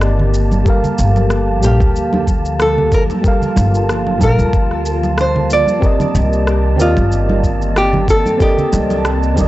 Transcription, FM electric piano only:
0.00 0.68 C4 medium
0.00 0.65 G4 medium
0.00 0.68 A#4 medium
0.00 0.67 D5 medium
0.00 0.68 D#5 medium
0.64 1.58 G3 medium
0.64 1.59 G4 medium
0.64 1.60 A4 medium
0.68 1.60 A#4 medium
0.68 1.61 F5 medium
1.60 3.20 G3 medium
1.60 3.20 G4 medium
1.60 3.21 A4 medium
1.65 3.22 A#3 medium
1.65 3.23 F5 medium
3.22 4.16 G3 medium
3.22 4.17 G4 medium
3.22 4.18 A4 medium
3.26 4.19 A#4 medium
3.26 4.19 F5 loud
4.18 5.77 G3 medium
4.18 5.78 G4 medium
4.18 5.79 A5 medium
4.23 5.80 A#4 medium
4.23 5.81 F5 medium
5.80 6.74 C4 medium
5.80 6.75 G4 medium
5.80 6.76 A#4 medium
5.84 6.77 D5 medium
5.84 6.77 D#5 medium
6.76 8.35 C4 medium
6.76 8.36 G4 medium
6.76 8.37 A#4 medium
6.81 8.38 D5 medium
6.81 8.39 D#5 medium
8.38 9.32 C4 medium
8.38 9.33 G4 medium
8.38 9.34 A#4 medium
8.42 9.35 D5 medium
8.42 9.35 D#5 medium
9.35 9.48 C4 medium
9.35 9.48 G4 medium
9.35 9.48 A#4 medium
9.39 9.48 D5 medium
9.39 9.48 D#5 medium

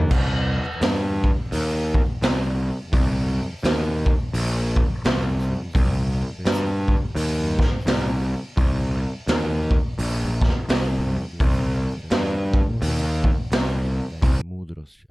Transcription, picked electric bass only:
0.11 0.57 C2 medium
0.81 1.28 G2 medium
1.52 1.99 D#2 medium
2.22 2.69 C2 medium
2.93 3.40 C2 loud
3.63 4.10 D#2 medium
4.33 4.80 A#1 medium
5.05 5.52 C2 medium
5.75 6.22 C2 medium
6.45 6.92 G2 medium
7.15 7.62 D#2 medium
7.86 8.33 C2 medium
8.57 9.04 C2 medium
9.27 9.74 D#2 medium
9.99 10.45 A#1 medium
10.69 11.16 C2 medium
11.40 11.87 C2 medium
12.11 12.58 G2 medium
12.82 13.28 D#2 medium
13.52 13.98 C2 medium
14.22 14.42 C2 medium

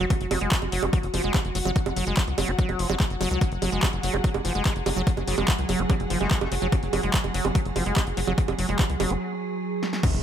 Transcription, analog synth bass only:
0.21 0.27 F#1 medium
0.31 0.38 F#1 loud
0.41 0.48 F#1 medium
0.62 0.69 F#1 medium
0.72 0.79 F#1 loud
0.83 0.89 F#1 medium
1.03 1.10 F#1 medium
1.14 1.20 F#1 medium
1.24 1.31 F#1 medium
1.45 1.51 F#1 medium
1.55 1.62 F#1 loud
1.65 1.72 F#1 loud
1.86 1.93 F#1 medium
1.97 2.03 F#1 medium
2.07 2.13 F#1 medium
2.28 2.34 C#2 medium
2.38 2.44 F#1 loud
2.48 2.55 F#1 medium
2.69 2.76 F#1 medium
2.79 2.86 F#1 loud
2.90 2.96 F#1 medium
3.10 3.17 F#1 medium
3.21 3.27 F#1 loud
3.31 3.38 C#2 loud
3.52 3.58 F#1 medium
3.62 3.69 F#1 medium
3.72 3.79 F#1 medium
3.93 4.00 F#1 medium
4.03 4.10 F#1 loud
4.14 4.20 F#1 medium
4.34 4.41 F#1 medium
4.45 4.51 F#1 loud
4.55 4.62 F#1 medium
4.76 4.82 F#1 medium
4.86 4.93 F#1 loud
4.96 5.03 F#1 loud
5.17 5.24 F#1 medium
5.28 5.34 F#1 medium
5.38 5.44 F#1 medium
5.59 5.65 C#2 medium
5.69 5.76 F#1 loud
5.79 5.86 F#1 medium
6.00 6.07 F#1 medium
6.10 6.17 F#1 medium
6.21 6.27 F#1 medium
6.41 6.48 F#1 medium
6.52 6.58 F#1 loud
6.62 6.69 F#1 medium
6.83 6.89 F#1 medium
6.93 7.00 F#1 medium
7.03 7.10 F#1 medium
7.24 7.31 F#1 medium
7.34 7.41 F#1 loud
7.45 7.51 F#1 medium
7.65 7.72 F#1 medium
7.76 7.82 F#1 loud
7.86 7.93 F#1 medium
8.07 8.13 F#1 medium
8.17 8.24 F#1 loud
8.28 8.34 F#1 medium
8.48 8.55 F#1 medium
8.59 8.65 F#1 medium
8.69 8.76 F#1 medium
8.90 8.96 C#2 medium
9.00 9.07 F#1 loud
9.10 9.17 F#1 medium
10.14 10.20 F#1 medium

